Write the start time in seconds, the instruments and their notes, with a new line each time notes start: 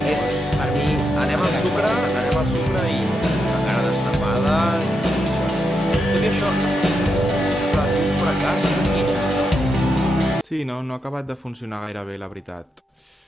Already playing: overdriven electric guitar G3 B3 D4 F#4, twelve-string acoustic guitar F#4
0.08 picked electric bass G1, overdriven electric guitar B3, twelve-string acoustic guitar B4, ride
0.30 overdriven electric guitar D3 F#4, twelve-string acoustic guitar B4, ride
0.52 picked electric bass G1, overdriven electric guitar G2 G3, twelve-string acoustic guitar B4, kick, ride
0.74 picked electric bass D2, overdriven electric guitar B3, twelve-string acoustic guitar A4, ride
0.87 kick
0.98 overdriven electric guitar D4, twelve-string acoustic guitar G4, ride
1.20 overdriven electric guitar G3 B3, twelve-string acoustic guitar F#4, ride
1.42 picked electric bass G1, overdriven electric guitar D4, twelve-string acoustic guitar F#4, snare, ride
1.64 picked electric bass G1, overdriven electric guitar D4 F#4, twelve-string acoustic guitar A4, ride
1.87 picked electric bass G1, overdriven electric guitar B3, twelve-string acoustic guitar B4, ride
2.09 overdriven electric guitar D3 F#4, twelve-string acoustic guitar B4, ride
2.31 picked electric bass C2, overdriven electric guitar C3, twelve-string acoustic guitar B4, kick, ride
2.53 picked electric bass G2, overdriven electric guitar G3, twelve-string acoustic guitar A4, ride
2.66 kick
2.77 overdriven electric guitar E4, twelve-string acoustic guitar G4, ride
2.98 overdriven electric guitar E3 A3, twelve-string acoustic guitar F#4, ride
3.22 picked electric bass C2, overdriven electric guitar G3 E4, twelve-string acoustic guitar G4, snare, ride
3.44 picked electric bass C2, overdriven electric guitar E4 A4, twelve-string acoustic guitar A4, ride
3.67 picked electric bass C2, overdriven electric guitar G3, twelve-string acoustic guitar B4, ride
3.89 overdriven electric guitar C3 A4, twelve-string acoustic guitar B4, ride
4.12 picked electric bass C2, overdriven electric guitar C3, twelve-string acoustic guitar B4, kick, ride
4.35 picked electric bass G2, overdriven electric guitar G3, twelve-string acoustic guitar A4, ride
4.47 kick
4.58 overdriven electric guitar E4, twelve-string acoustic guitar G4, ride
4.81 overdriven electric guitar E3 A3, twelve-string acoustic guitar F#4, ride
5.02 picked electric bass C2, overdriven electric guitar G3 E4, twelve-string acoustic guitar G4, snare, ride
5.25 picked electric bass C2, overdriven electric guitar E4 A4, twelve-string acoustic guitar A4, ride
5.48 picked electric bass A1, overdriven electric guitar G3, twelve-string acoustic guitar B4, ride
5.70 overdriven electric guitar C3 A4, twelve-string acoustic guitar B4, ride
5.93 picked electric bass G1, overdriven electric guitar G2 G3, twelve-string acoustic guitar B4, kick, crash
6.16 overdriven electric guitar D3 B3, twelve-string acoustic guitar G4, ride
6.37 overdriven electric guitar G3, twelve-string acoustic guitar D5, ride
6.60 overdriven electric guitar B3 D4, twelve-string acoustic guitar F#4, ride
6.83 picked electric bass G1, overdriven electric guitar G3, twelve-string acoustic guitar G4, snare, ride
7.05 overdriven electric guitar B3 D4, twelve-string acoustic guitar B4, kick, ride
7.28 overdriven electric guitar B3 D4, twelve-string acoustic guitar E5, ride
7.49 overdriven electric guitar B3 D4, twelve-string acoustic guitar D5, ride
7.73 picked electric bass G1, overdriven electric guitar G2 G3, twelve-string acoustic guitar B4, kick, ride
7.95 overdriven electric guitar D3 B3, twelve-string acoustic guitar G4, ride
8.17 overdriven electric guitar G3, twelve-string acoustic guitar D5, ride
8.40 overdriven electric guitar B3 D4, twelve-string acoustic guitar F#4, ride
8.62 picked electric bass G1, overdriven electric guitar G3, twelve-string acoustic guitar G4, snare, ride
8.84 overdriven electric guitar B3 D4, twelve-string acoustic guitar B4, kick, ride
9.07 overdriven electric guitar B3 D4, twelve-string acoustic guitar E5, ride
9.28 overdriven electric guitar B3 D4, twelve-string acoustic guitar D5, ride
9.50 picked electric bass C2, overdriven electric guitar C3, twelve-string acoustic guitar C5, kick, ride
9.74 overdriven electric guitar E3 G3, twelve-string acoustic guitar A4, ride
9.96 overdriven electric guitar E3 G3, twelve-string acoustic guitar E5, ride
10.18 overdriven electric guitar G3 E4, twelve-string acoustic guitar G4, ride